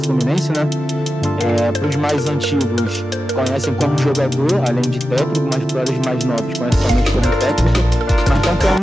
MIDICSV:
0, 0, Header, 1, 6, 480
1, 0, Start_track
1, 0, Key_signature, -2, "minor"
1, 0, Tempo, 342857
1, 1729, Time_signature, 4, 2, 24, 8
1, 12292, End_track
2, 0, Start_track
2, 0, Title_t, "Synth pluck"
2, 0, Program_c, 0, 84
2, 1968, Note_on_c, 0, 77, 82
2, 2046, Note_off_c, 0, 77, 0
2, 2091, Note_on_c, 0, 77, 70
2, 2167, Note_off_c, 0, 77, 0
2, 2451, Note_on_c, 0, 72, 90
2, 2547, Note_off_c, 0, 72, 0
2, 2573, Note_on_c, 0, 70, 90
2, 2859, Note_off_c, 0, 70, 0
2, 3052, Note_on_c, 0, 70, 85
2, 3339, Note_off_c, 0, 70, 0
2, 3409, Note_on_c, 0, 70, 83
2, 3698, Note_off_c, 0, 70, 0
2, 3888, Note_on_c, 0, 70, 88
2, 3966, Note_off_c, 0, 70, 0
2, 4011, Note_on_c, 0, 70, 73
2, 4087, Note_off_c, 0, 70, 0
2, 4370, Note_on_c, 0, 72, 86
2, 4586, Note_off_c, 0, 72, 0
2, 4608, Note_on_c, 0, 70, 84
2, 4897, Note_off_c, 0, 70, 0
2, 5091, Note_on_c, 0, 70, 84
2, 5379, Note_off_c, 0, 70, 0
2, 9650, Note_on_c, 0, 77, 90
2, 9727, Note_off_c, 0, 77, 0
2, 9772, Note_on_c, 0, 77, 78
2, 9847, Note_off_c, 0, 77, 0
2, 10132, Note_on_c, 0, 72, 92
2, 10227, Note_off_c, 0, 72, 0
2, 10251, Note_on_c, 0, 70, 91
2, 10538, Note_off_c, 0, 70, 0
2, 11210, Note_on_c, 0, 70, 88
2, 11498, Note_off_c, 0, 70, 0
2, 11570, Note_on_c, 0, 70, 92
2, 12026, Note_off_c, 0, 70, 0
2, 12050, Note_on_c, 0, 72, 96
2, 12292, Note_off_c, 0, 72, 0
2, 12292, End_track
3, 0, Start_track
3, 0, Title_t, "Tine electric piano"
3, 0, Program_c, 1, 4
3, 0, Control_c, 1, 64, 127
3, 0, Note_on_c, 1, 50, 67
3, 0, Note_on_c, 1, 60, 64
3, 0, Note_on_c, 1, 64, 64
3, 0, Note_on_c, 1, 65, 65
3, 0, Note_on_c, 1, 69, 77
3, 1686, Note_off_c, 1, 50, 0
3, 1693, Note_off_c, 1, 60, 0
3, 1698, Note_on_c, 1, 43, 69
3, 1700, Note_off_c, 1, 64, 0
3, 1708, Note_off_c, 1, 65, 0
3, 1714, Note_on_c, 1, 58, 65
3, 1715, Note_off_c, 1, 69, 0
3, 1728, Note_on_c, 1, 62, 66
3, 1742, Note_on_c, 1, 65, 63
3, 1750, Control_c, 1, 64, 0
3, 1757, Note_on_c, 1, 69, 76
3, 1996, Control_c, 1, 64, 127
3, 5285, Note_off_c, 1, 43, 0
3, 5293, Note_off_c, 1, 58, 0
3, 5300, Note_off_c, 1, 62, 0
3, 5300, Note_on_c, 1, 48, 70
3, 5307, Note_off_c, 1, 65, 0
3, 5315, Note_off_c, 1, 69, 0
3, 5315, Note_on_c, 1, 58, 64
3, 5328, Note_on_c, 1, 62, 63
3, 5343, Note_on_c, 1, 63, 64
3, 5346, Control_c, 1, 64, 0
3, 5358, Note_on_c, 1, 67, 77
3, 5580, Control_c, 1, 64, 127
3, 7206, Note_off_c, 1, 48, 0
3, 7213, Note_off_c, 1, 58, 0
3, 7220, Note_off_c, 1, 62, 0
3, 7220, Note_on_c, 1, 50, 70
3, 7228, Note_off_c, 1, 63, 0
3, 7234, Note_on_c, 1, 60, 65
3, 7235, Note_off_c, 1, 67, 0
3, 7248, Note_on_c, 1, 64, 66
3, 7263, Note_on_c, 1, 65, 64
3, 7268, Control_c, 1, 64, 0
3, 7277, Note_on_c, 1, 69, 77
3, 7547, Control_c, 1, 64, 127
3, 9366, Note_off_c, 1, 50, 0
3, 9373, Note_off_c, 1, 60, 0
3, 9380, Note_off_c, 1, 64, 0
3, 9381, Note_on_c, 1, 62, 77
3, 9384, Note_off_c, 1, 65, 0
3, 9395, Note_off_c, 1, 69, 0
3, 9401, Note_on_c, 1, 65, 70
3, 9420, Note_on_c, 1, 69, 68
3, 9429, Control_c, 1, 64, 0
3, 9440, Note_on_c, 1, 70, 82
3, 9658, Control_c, 1, 64, 127
3, 10087, Note_off_c, 1, 62, 0
3, 10097, Note_off_c, 1, 65, 0
3, 10101, Note_on_c, 1, 62, 84
3, 10106, Note_off_c, 1, 69, 0
3, 10116, Note_off_c, 1, 70, 0
3, 10120, Note_on_c, 1, 65, 80
3, 10139, Note_on_c, 1, 69, 80
3, 10159, Note_on_c, 1, 70, 98
3, 11287, Note_off_c, 1, 62, 0
3, 11296, Note_off_c, 1, 65, 0
3, 11301, Note_on_c, 1, 62, 89
3, 11306, Note_off_c, 1, 69, 0
3, 11316, Note_off_c, 1, 70, 0
3, 11320, Note_on_c, 1, 65, 82
3, 11339, Note_on_c, 1, 81, 84
3, 11359, Note_on_c, 1, 70, 97
3, 12007, Note_off_c, 1, 62, 0
3, 12016, Note_off_c, 1, 65, 0
3, 12026, Note_off_c, 1, 81, 0
3, 12035, Note_on_c, 1, 62, 92
3, 12036, Note_off_c, 1, 70, 0
3, 12045, Note_on_c, 1, 65, 82
3, 12054, Note_on_c, 1, 69, 82
3, 12064, Note_on_c, 1, 70, 103
3, 12121, Note_off_c, 1, 62, 0
3, 12126, Note_off_c, 1, 65, 0
3, 12131, Note_off_c, 1, 69, 0
3, 12135, Note_off_c, 1, 70, 0
3, 12292, End_track
4, 0, Start_track
4, 0, Title_t, "Analog synth pad"
4, 0, Program_c, 2, 89
4, 0, Note_on_c, 2, 50, 76
4, 0, Note_on_c, 2, 53, 70
4, 0, Note_on_c, 2, 60, 70
4, 0, Note_on_c, 2, 69, 80
4, 0, Note_on_c, 2, 76, 67
4, 1707, Note_off_c, 2, 50, 0
4, 1707, Note_off_c, 2, 60, 0
4, 1708, Note_off_c, 2, 53, 0
4, 1708, Note_off_c, 2, 76, 0
4, 1729, Note_on_c, 2, 43, 79
4, 1730, Note_on_c, 2, 58, 71
4, 1730, Note_on_c, 2, 74, 72
4, 1731, Note_on_c, 2, 65, 70
4, 5273, Note_off_c, 2, 69, 0
4, 5293, Note_off_c, 2, 43, 0
4, 5294, Note_off_c, 2, 65, 0
4, 5330, Note_on_c, 2, 48, 73
4, 5331, Note_on_c, 2, 51, 70
4, 5331, Note_on_c, 2, 67, 85
4, 7194, Note_off_c, 2, 58, 0
4, 7195, Note_off_c, 2, 74, 0
4, 7230, Note_off_c, 2, 48, 0
4, 7231, Note_off_c, 2, 51, 0
4, 7231, Note_off_c, 2, 67, 0
4, 7248, Note_on_c, 2, 50, 77
4, 7249, Note_on_c, 2, 53, 72
4, 7249, Note_on_c, 2, 60, 70
4, 7249, Note_on_c, 2, 69, 84
4, 7249, Note_on_c, 2, 76, 71
4, 9387, Note_off_c, 2, 50, 0
4, 9387, Note_off_c, 2, 53, 0
4, 9387, Note_off_c, 2, 60, 0
4, 9387, Note_off_c, 2, 76, 0
4, 9388, Note_off_c, 2, 69, 0
4, 9411, Note_on_c, 2, 58, 81
4, 9411, Note_on_c, 2, 65, 78
4, 9411, Note_on_c, 2, 81, 93
4, 12292, Note_off_c, 2, 58, 0
4, 12292, Note_off_c, 2, 65, 0
4, 12292, Note_off_c, 2, 81, 0
4, 12292, End_track
5, 0, Start_track
5, 0, Title_t, "Upright bass"
5, 0, Program_c, 3, 32
5, 9410, Note_on_c, 3, 31, 96
5, 10111, Note_off_c, 3, 31, 0
5, 10610, Note_on_c, 3, 34, 102
5, 11071, Note_off_c, 3, 34, 0
5, 11569, Note_on_c, 3, 31, 100
5, 12281, Note_off_c, 3, 31, 0
5, 12292, End_track
6, 0, Start_track
6, 0, Title_t, "Drums"
6, 49, Note_on_c, 9, 42, 78
6, 189, Note_off_c, 9, 42, 0
6, 289, Note_on_c, 9, 42, 66
6, 429, Note_off_c, 9, 42, 0
6, 528, Note_on_c, 9, 42, 78
6, 668, Note_off_c, 9, 42, 0
6, 767, Note_on_c, 9, 42, 65
6, 907, Note_off_c, 9, 42, 0
6, 1008, Note_on_c, 9, 42, 82
6, 1148, Note_off_c, 9, 42, 0
6, 1248, Note_on_c, 9, 42, 66
6, 1388, Note_off_c, 9, 42, 0
6, 1488, Note_on_c, 9, 42, 81
6, 1628, Note_off_c, 9, 42, 0
6, 1728, Note_on_c, 9, 42, 67
6, 1868, Note_off_c, 9, 42, 0
6, 1968, Note_on_c, 9, 42, 77
6, 2108, Note_off_c, 9, 42, 0
6, 2209, Note_on_c, 9, 42, 66
6, 2349, Note_off_c, 9, 42, 0
6, 2450, Note_on_c, 9, 42, 79
6, 2590, Note_off_c, 9, 42, 0
6, 2689, Note_on_c, 9, 42, 67
6, 2829, Note_off_c, 9, 42, 0
6, 2929, Note_on_c, 9, 42, 82
6, 3069, Note_off_c, 9, 42, 0
6, 3170, Note_on_c, 9, 42, 68
6, 3310, Note_off_c, 9, 42, 0
6, 3409, Note_on_c, 9, 42, 78
6, 3549, Note_off_c, 9, 42, 0
6, 3650, Note_on_c, 9, 42, 70
6, 3790, Note_off_c, 9, 42, 0
6, 3890, Note_on_c, 9, 42, 82
6, 4030, Note_off_c, 9, 42, 0
6, 4130, Note_on_c, 9, 42, 69
6, 4270, Note_off_c, 9, 42, 0
6, 4370, Note_on_c, 9, 42, 85
6, 4510, Note_off_c, 9, 42, 0
6, 4610, Note_on_c, 9, 42, 72
6, 4750, Note_off_c, 9, 42, 0
6, 4850, Note_on_c, 9, 42, 82
6, 4990, Note_off_c, 9, 42, 0
6, 5090, Note_on_c, 9, 42, 72
6, 5230, Note_off_c, 9, 42, 0
6, 5331, Note_on_c, 9, 42, 84
6, 5471, Note_off_c, 9, 42, 0
6, 5570, Note_on_c, 9, 42, 71
6, 5710, Note_off_c, 9, 42, 0
6, 5810, Note_on_c, 9, 42, 86
6, 5950, Note_off_c, 9, 42, 0
6, 6050, Note_on_c, 9, 42, 75
6, 6190, Note_off_c, 9, 42, 0
6, 6290, Note_on_c, 9, 42, 87
6, 6430, Note_off_c, 9, 42, 0
6, 6529, Note_on_c, 9, 42, 74
6, 6669, Note_off_c, 9, 42, 0
6, 6769, Note_on_c, 9, 42, 88
6, 6909, Note_off_c, 9, 42, 0
6, 7010, Note_on_c, 9, 42, 77
6, 7150, Note_off_c, 9, 42, 0
6, 7249, Note_on_c, 9, 42, 89
6, 7389, Note_off_c, 9, 42, 0
6, 7489, Note_on_c, 9, 42, 74
6, 7629, Note_off_c, 9, 42, 0
6, 7728, Note_on_c, 9, 42, 88
6, 7868, Note_off_c, 9, 42, 0
6, 7969, Note_on_c, 9, 42, 73
6, 8109, Note_off_c, 9, 42, 0
6, 8209, Note_on_c, 9, 42, 90
6, 8349, Note_off_c, 9, 42, 0
6, 8449, Note_on_c, 9, 42, 79
6, 8589, Note_off_c, 9, 42, 0
6, 8690, Note_on_c, 9, 42, 92
6, 8830, Note_off_c, 9, 42, 0
6, 8930, Note_on_c, 9, 42, 77
6, 9070, Note_off_c, 9, 42, 0
6, 9170, Note_on_c, 9, 42, 86
6, 9310, Note_off_c, 9, 42, 0
6, 9405, Note_on_c, 9, 42, 91
6, 9410, Note_on_c, 9, 36, 116
6, 9411, Note_off_c, 9, 42, 0
6, 9411, Note_on_c, 9, 42, 82
6, 9411, Note_on_c, 9, 49, 102
6, 9523, Note_on_c, 9, 38, 57
6, 9550, Note_off_c, 9, 36, 0
6, 9551, Note_off_c, 9, 42, 0
6, 9551, Note_off_c, 9, 49, 0
6, 9650, Note_on_c, 9, 36, 109
6, 9650, Note_on_c, 9, 42, 98
6, 9650, Note_on_c, 9, 82, 58
6, 9653, Note_off_c, 9, 38, 0
6, 9653, Note_off_c, 9, 42, 0
6, 9653, Note_on_c, 9, 38, 46
6, 9653, Note_on_c, 9, 42, 68
6, 9658, Note_on_c, 9, 60, 53
6, 9772, Note_off_c, 9, 82, 0
6, 9772, Note_on_c, 9, 82, 29
6, 9790, Note_off_c, 9, 36, 0
6, 9793, Note_off_c, 9, 38, 0
6, 9793, Note_off_c, 9, 42, 0
6, 9798, Note_off_c, 9, 60, 0
6, 9888, Note_on_c, 9, 38, 120
6, 9889, Note_off_c, 9, 38, 0
6, 9889, Note_on_c, 9, 38, 124
6, 9889, Note_on_c, 9, 42, 82
6, 9892, Note_off_c, 9, 42, 0
6, 9892, Note_on_c, 9, 42, 96
6, 9912, Note_off_c, 9, 82, 0
6, 9997, Note_on_c, 9, 60, 72
6, 10029, Note_off_c, 9, 38, 0
6, 10032, Note_off_c, 9, 42, 0
6, 10129, Note_on_c, 9, 42, 101
6, 10129, Note_on_c, 9, 82, 59
6, 10130, Note_on_c, 9, 36, 58
6, 10133, Note_off_c, 9, 42, 0
6, 10133, Note_on_c, 9, 42, 67
6, 10137, Note_off_c, 9, 60, 0
6, 10250, Note_on_c, 9, 37, 58
6, 10253, Note_off_c, 9, 42, 0
6, 10253, Note_on_c, 9, 42, 44
6, 10269, Note_off_c, 9, 82, 0
6, 10270, Note_off_c, 9, 36, 0
6, 10369, Note_off_c, 9, 42, 0
6, 10369, Note_on_c, 9, 42, 84
6, 10382, Note_off_c, 9, 42, 0
6, 10382, Note_on_c, 9, 42, 82
6, 10390, Note_off_c, 9, 37, 0
6, 10490, Note_on_c, 9, 82, 28
6, 10495, Note_on_c, 9, 60, 49
6, 10522, Note_off_c, 9, 42, 0
6, 10609, Note_off_c, 9, 82, 0
6, 10609, Note_on_c, 9, 42, 100
6, 10609, Note_on_c, 9, 82, 59
6, 10610, Note_off_c, 9, 42, 0
6, 10610, Note_on_c, 9, 42, 74
6, 10635, Note_off_c, 9, 60, 0
6, 10729, Note_on_c, 9, 38, 46
6, 10730, Note_on_c, 9, 37, 56
6, 10749, Note_off_c, 9, 82, 0
6, 10750, Note_off_c, 9, 42, 0
6, 10846, Note_off_c, 9, 38, 0
6, 10846, Note_on_c, 9, 38, 125
6, 10849, Note_off_c, 9, 38, 0
6, 10849, Note_on_c, 9, 38, 122
6, 10849, Note_on_c, 9, 42, 86
6, 10853, Note_on_c, 9, 60, 83
6, 10865, Note_off_c, 9, 42, 0
6, 10865, Note_on_c, 9, 42, 91
6, 10870, Note_off_c, 9, 37, 0
6, 10989, Note_off_c, 9, 38, 0
6, 10993, Note_off_c, 9, 60, 0
6, 11005, Note_off_c, 9, 42, 0
6, 11085, Note_on_c, 9, 42, 66
6, 11089, Note_off_c, 9, 42, 0
6, 11089, Note_on_c, 9, 37, 36
6, 11089, Note_on_c, 9, 42, 101
6, 11089, Note_on_c, 9, 82, 58
6, 11229, Note_off_c, 9, 37, 0
6, 11229, Note_off_c, 9, 42, 0
6, 11229, Note_off_c, 9, 82, 0
6, 11329, Note_on_c, 9, 60, 49
6, 11330, Note_on_c, 9, 36, 127
6, 11330, Note_on_c, 9, 42, 83
6, 11331, Note_off_c, 9, 42, 0
6, 11331, Note_on_c, 9, 42, 81
6, 11451, Note_on_c, 9, 38, 38
6, 11469, Note_off_c, 9, 60, 0
6, 11470, Note_off_c, 9, 36, 0
6, 11471, Note_off_c, 9, 42, 0
6, 11565, Note_off_c, 9, 38, 0
6, 11565, Note_on_c, 9, 38, 49
6, 11570, Note_on_c, 9, 36, 110
6, 11570, Note_on_c, 9, 42, 92
6, 11570, Note_on_c, 9, 82, 59
6, 11573, Note_off_c, 9, 42, 0
6, 11573, Note_on_c, 9, 42, 69
6, 11686, Note_off_c, 9, 38, 0
6, 11686, Note_on_c, 9, 38, 50
6, 11690, Note_off_c, 9, 82, 0
6, 11690, Note_on_c, 9, 60, 86
6, 11690, Note_on_c, 9, 82, 28
6, 11710, Note_off_c, 9, 36, 0
6, 11713, Note_off_c, 9, 42, 0
6, 11807, Note_off_c, 9, 38, 0
6, 11807, Note_on_c, 9, 38, 108
6, 11809, Note_off_c, 9, 38, 0
6, 11809, Note_on_c, 9, 38, 126
6, 11809, Note_on_c, 9, 42, 80
6, 11813, Note_off_c, 9, 42, 0
6, 11813, Note_on_c, 9, 42, 84
6, 11830, Note_off_c, 9, 60, 0
6, 11830, Note_off_c, 9, 82, 0
6, 11927, Note_off_c, 9, 42, 0
6, 11927, Note_on_c, 9, 42, 41
6, 11949, Note_off_c, 9, 38, 0
6, 12048, Note_on_c, 9, 46, 81
6, 12048, Note_on_c, 9, 82, 58
6, 12050, Note_on_c, 9, 36, 60
6, 12053, Note_off_c, 9, 42, 0
6, 12053, Note_on_c, 9, 42, 74
6, 12057, Note_on_c, 9, 38, 36
6, 12169, Note_off_c, 9, 38, 0
6, 12169, Note_on_c, 9, 38, 50
6, 12170, Note_on_c, 9, 37, 59
6, 12172, Note_on_c, 9, 60, 53
6, 12188, Note_off_c, 9, 46, 0
6, 12188, Note_off_c, 9, 82, 0
6, 12190, Note_off_c, 9, 36, 0
6, 12193, Note_off_c, 9, 42, 0
6, 12292, Note_off_c, 9, 37, 0
6, 12292, Note_off_c, 9, 38, 0
6, 12292, Note_off_c, 9, 60, 0
6, 12292, End_track
0, 0, End_of_file